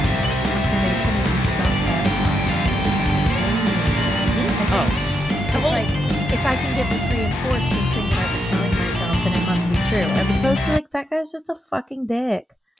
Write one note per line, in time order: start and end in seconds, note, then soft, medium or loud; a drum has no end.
0.04 0.19 C2 medium
0.04 0.23 C3 loud
0.04 0.25 G3 loud
0.04 0.24 C4 loud
0.04 0.26 E4 loud
0.04 0.23 E5 medium
0.04 kick loud
0.04 crash medium
0.24 0.39 C2 medium
0.24 0.43 C3 medium
0.24 0.44 G3 medium
0.24 0.44 C4 medium
0.24 0.45 E4 loud
0.24 1.01 E5 medium
0.24 crash medium
0.44 0.59 C2 medium
0.44 0.63 C3 medium
0.44 0.65 G3 medium
0.44 0.64 C4 medium
0.44 0.65 E4 medium
0.44 snare loud
0.44 crash medium
0.64 0.80 C2 medium
0.64 0.83 C3 loud
0.64 0.84 G3 loud
0.64 0.84 C4 loud
0.64 0.86 E4 loud
0.64 kick medium
0.64 crash medium
0.84 1.00 A#2 medium
0.84 1.03 C3 medium
0.84 1.03 G3 medium
0.84 1.04 C4 medium
0.84 1.05 E4 loud
0.84 crash medium
1.04 1.20 C2 medium
1.04 1.24 C3 medium
1.04 1.25 G3 loud
1.04 1.25 C4 loud
1.04 1.25 E4 loud
1.04 kick medium
1.04 crash medium
1.25 1.40 C2 medium
1.25 1.44 C3 medium
1.25 1.45 G3 medium
1.25 1.46 C4 loud
1.25 1.47 E4 loud
1.25 snare loud
1.25 crash medium
1.44 1.60 A1 loud
1.44 1.65 C3 medium
1.44 1.65 G3 medium
1.44 1.65 C4 medium
1.44 1.66 E4 medium
1.44 kick medium
1.44 crash medium
1.64 1.80 G1 loud
1.64 1.84 G2 medium
1.64 1.85 D3 loud
1.64 1.86 G3 loud
1.64 1.86 A#3 loud
1.64 1.87 D4 loud
1.64 1.85 D5 medium
1.64 kick loud
1.64 crash medium
1.84 2.01 G1 medium
1.84 2.04 G2 medium
1.84 2.05 D3 loud
1.84 2.05 G3 medium
1.84 2.07 A#3 loud
1.84 2.07 D4 loud
1.84 2.05 F5 loud
1.84 crash medium
2.05 2.21 G1 medium
2.05 2.24 G2 medium
2.05 2.25 D3 medium
2.05 2.25 G3 loud
2.05 2.26 A#3 medium
2.05 2.27 D4 medium
2.05 2.47 G5 loud
2.05 snare loud
2.05 crash medium
2.24 2.40 G1 medium
2.24 2.45 G2 loud
2.24 2.45 D3 loud
2.24 2.46 G3 loud
2.24 2.47 A#3 loud
2.24 2.47 D4 loud
2.24 kick medium
2.24 crash medium
2.45 2.61 F2 medium
2.45 2.65 G2 medium
2.45 2.66 D3 medium
2.45 2.66 G3 loud
2.45 2.67 A#3 medium
2.45 2.68 D4 medium
2.45 crash medium
2.49 2.68 F5 loud
2.65 2.81 G1 medium
2.65 2.86 G2 medium
2.65 2.87 D3 loud
2.65 2.87 G3 loud
2.65 2.88 A#3 loud
2.65 2.88 D4 loud
2.65 3.05 G5 loud
2.65 kick medium
2.65 crash medium
2.84 3.02 G1 medium
2.84 3.07 G2 medium
2.84 3.07 A#3 medium
2.84 snare loud
2.84 crash medium
2.88 3.07 D3 medium
2.88 3.08 G3 loud
2.88 3.08 D4 loud
3.06 3.21 G1 medium
3.06 3.26 G2 medium
3.06 3.26 D3 medium
3.06 3.27 G3 medium
3.06 3.27 A#3 loud
3.06 3.28 D4 medium
3.06 kick medium
3.06 crash medium
3.10 3.29 G5 loud
3.26 3.41 A#1 loud
3.26 3.47 A#2 loud
3.26 3.46 D3 medium
3.26 3.47 F3 loud
3.26 3.48 A#3 loud
3.26 3.47 D4 loud
3.26 kick loud
3.26 crash medium
3.30 4.46 D5 medium
3.46 3.62 A#1 medium
3.46 3.66 A#2 medium
3.46 3.67 D3 medium
3.46 3.67 F3 loud
3.46 3.68 A#3 loud
3.46 3.68 D4 medium
3.46 crash medium
3.66 3.83 A#1 medium
3.66 3.87 A#2 medium
3.66 3.87 D3 medium
3.66 3.88 F3 medium
3.66 3.88 A#3 medium
3.66 3.88 D4 medium
3.66 snare loud
3.66 crash medium
3.87 4.02 A#1 medium
3.87 4.07 A#2 loud
3.87 4.07 D3 medium
3.87 4.08 F3 loud
3.87 4.09 A#3 loud
3.87 4.08 D4 loud
3.87 kick medium
3.87 crash medium
4.08 4.23 G2 medium
4.08 4.27 A#2 medium
4.08 4.27 D3 medium
4.08 4.28 F3 medium
4.08 4.29 A#3 medium
4.08 4.28 D4 loud
4.08 crash medium
4.28 4.43 A#1 medium
4.28 4.48 A#2 medium
4.28 4.48 D3 loud
4.28 4.48 F3 medium
4.28 4.49 A#3 loud
4.28 4.50 D4 loud
4.28 kick medium
4.28 crash medium
4.48 4.63 A#1 medium
4.48 4.67 A#2 medium
4.48 4.68 D3 medium
4.48 4.68 F3 loud
4.48 4.68 A#3 medium
4.48 4.70 D4 medium
4.48 snare loud
4.48 crash medium
4.68 4.89 A#1 medium
4.68 4.87 A#2 medium
4.68 4.88 D3 medium
4.68 4.88 F3 medium
4.68 4.88 A#3 medium
4.68 4.89 D4 medium
4.68 kick medium
4.68 crash medium
4.88 5.04 G1 medium
4.88 5.08 G2 medium
4.88 5.08 D3 medium
4.88 5.08 G3 medium
4.88 5.29 D5 medium
4.88 kick loud
4.88 crash loud
5.09 5.25 G1 medium
5.09 5.27 G2 medium
5.09 5.27 D3 medium
5.09 ride medium
5.29 5.45 G1 medium
5.29 5.47 G2 medium
5.29 5.47 D3 medium
5.29 5.50 F5 medium
5.29 snare loud
5.29 ride medium
5.49 5.65 G1 medium
5.49 5.68 G2 medium
5.49 5.69 D3 medium
5.49 5.69 G3 loud
5.49 5.70 C5 medium
5.49 kick medium
5.49 ride medium
5.69 5.85 G1 medium
5.69 5.88 G2 medium
5.69 5.88 D3 medium
5.69 5.91 D5 medium
5.69 ride medium
5.89 6.05 G1 medium
5.89 6.08 G2 medium
5.89 6.08 D3 medium
5.89 kick medium
5.89 ride medium
5.95 6.12 C5 medium
6.09 6.25 G1 medium
6.09 6.28 G2 medium
6.09 6.28 D3 medium
6.09 snare loud
6.09 ride medium
6.14 7.30 F5 medium
6.29 6.46 F1 medium
6.29 6.48 F2 medium
6.29 6.48 C3 medium
6.29 6.49 F3 medium
6.29 kick loud
6.29 crash medium
6.49 6.66 F1 medium
6.49 6.69 F2 medium
6.49 6.69 C3 medium
6.49 6.69 F3 loud
6.70 6.86 C2 medium
6.70 6.88 F2 medium
6.70 6.89 C3 medium
6.70 snare soft
6.70 ride medium
6.90 7.06 F1 medium
6.90 7.09 F2 medium
6.90 7.09 C3 medium
6.90 snare loud
6.90 ride medium
7.11 7.27 F1 medium
7.11 7.29 F2 medium
7.11 7.29 C3 medium
7.11 kick medium
7.11 ride medium
7.31 7.47 F1 medium
7.31 7.50 F2 medium
7.31 7.51 C3 medium
7.31 7.51 F3 medium
7.31 ride medium
7.51 7.67 F1 medium
7.51 7.70 F2 medium
7.51 7.70 C3 medium
7.51 7.72 D4 medium
7.51 kick medium
7.51 ride medium
7.70 7.88 C2 medium
7.70 7.90 F2 medium
7.70 7.90 C3 medium
7.70 7.93 F4 medium
7.70 snare loud
7.70 ride medium
7.91 8.07 F1 medium
7.91 8.10 F2 medium
7.91 8.10 C3 medium
7.91 8.13 G4 medium
7.91 ride medium
8.11 8.28 A#1 medium
8.11 8.31 A#2 medium
8.11 8.32 F3 medium
8.11 8.32 A#3 medium
8.11 8.91 A#4 medium
8.11 kick loud
8.11 crash medium
8.32 8.48 A#1 medium
8.32 8.51 A#2 medium
8.32 8.51 F3 medium
8.32 snare soft
8.32 ride medium
8.52 8.69 A#1 medium
8.52 8.71 A#2 medium
8.52 8.71 F3 medium
8.52 snare loud
8.52 ride medium
8.72 8.89 A#1 medium
8.72 8.91 A#2 medium
8.72 8.92 F3 medium
8.72 8.93 A#3 loud
8.72 kick medium
8.72 ride medium
8.93 9.09 A#1 medium
8.93 9.11 A#2 medium
8.93 9.12 F3 medium
8.93 9.15 G4 medium
8.93 ride medium
9.13 9.29 A#1 medium
9.13 9.32 A#2 medium
9.13 9.32 F3 medium
9.13 9.34 D4 medium
9.13 kick medium
9.13 ride medium
9.33 9.49 A#1 medium
9.33 9.53 A#2 medium
9.33 9.53 F3 medium
9.33 9.55 D4 medium
9.33 snare loud
9.33 ride medium
9.53 9.71 A#1 medium
9.53 9.73 A#2 medium
9.53 9.74 F3 medium
9.53 ride medium
9.74 9.90 C2 medium
9.74 9.94 C3 medium
9.74 9.95 G3 medium
9.74 9.95 C4 medium
9.74 9.89 D5 loud
9.74 kick loud
9.74 ride medium
9.89 10.02 G5 medium
9.95 10.11 G2 medium
9.95 10.14 C3 medium
9.95 10.14 G3 medium
9.95 ride medium
10.02 10.15 D5 medium
10.15 10.32 C2 medium
10.15 10.35 C3 medium
10.15 10.35 G3 medium
10.15 10.30 D5 medium
10.15 snare loud
10.15 ride medium
10.29 10.42 G5 medium
10.35 10.51 C2 medium
10.35 10.54 C3 medium
10.35 10.55 G3 medium
10.35 kick medium
10.35 ride medium
10.43 10.56 D5 medium
10.56 10.73 C2 medium
10.56 10.75 C3 medium
10.56 10.75 G3 medium
10.56 10.76 C4 loud
10.56 10.76 E5 loud
10.56 ride medium
10.76 10.79 C2 medium
10.76 kick medium
10.76 ride medium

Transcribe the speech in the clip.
observation and like a self sabotage thing. I think. Mm, mhm. I Oh, think the it's whole like if I can get this reinforced, this thing that I've been telling myself, then it must be true. As opposed to like that guy's just a fucking dick.